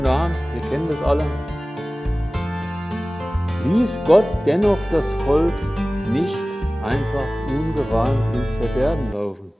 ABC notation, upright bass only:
X:1
M:4/4
L:1/16
Q:1/4=105
K:Dm
V:1 name="Upright bass" clef=bass
D,,6 z D,,2 z D,, z3 A,,, z | F,,6 z F,,2 z F,,,3 z A,, z | G,,,6 z G,,,2 z G,,, z3 D,, z | A,,,6 z A,,,2 z E,,,4 A,,, z |]